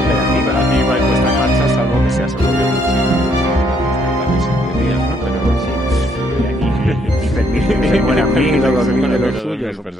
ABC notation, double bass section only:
X:1
M:5/4
L:1/8
Q:1/4=128
K:Cm
V:1 name="Double bass section" clef=bass
C,,2 C,,2 C,,2 C,,2 C,,2 | C,,2 C,,2 C,,2 C,,2 C,,2 | C,,2 C,,2 C,,2 C,,2 C,,2 | C,, C,,8- C,, |]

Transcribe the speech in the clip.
operativa. y puesta en marcha, salvo que seas el gobierno chino, que ya sabemos que hace hospitales en diez días, ¿no? Pero sí, y, permite que se mueran mil o dos mil de los suyos.